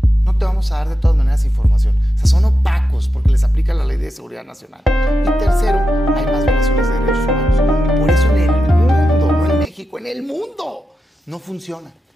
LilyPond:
<<
  \new Staff \with { instrumentName = "Felt piano" } { \time 4/4 \key ees \major \tempo 4 = 149 r1 | r1 | r1 | <c' c''>8 <d' d''>8 <ees' ees''>8 <f' f''>8 <g' g''>8 <d' d''>8 <ees' ees''>8 <d' d''>8 |
<c' c''>8. <bes bes'>8. <bes bes'>8 <c' c''>8. <d' d''>16 <ees' ees''>8 <d' d''>8 | <c' c''>8 <d' d''>8 <ees' ees''>8 <f' f''>8 <g' g''>8 <d' d''>8 <ees' ees''>8 <d' d''>8 | }
  \new Staff \with { instrumentName = "Ambient pad" } { \time 4/4 \key ees \major << { r1 | r1 | r1 | <ees bes g'>1~ |
<ees bes g'>1 | <c g ees'>1 | } \\ { r1 | r1 | r1 | d'1~ |
d'1~ | d'1 | } >> }
  \new Staff \with { instrumentName = "808-style bass" } { \clef bass \time 4/4 \key ees \major aes,,2~ aes,,8 aes,,4. | aes,,4. c,2~ c,8 | aes,,2 r2 | ees,,4. ees,,2~ ees,,8 |
ees,,2~ ees,,8 ees,,4. | c,4. ees,2~ ees,8 | }
>>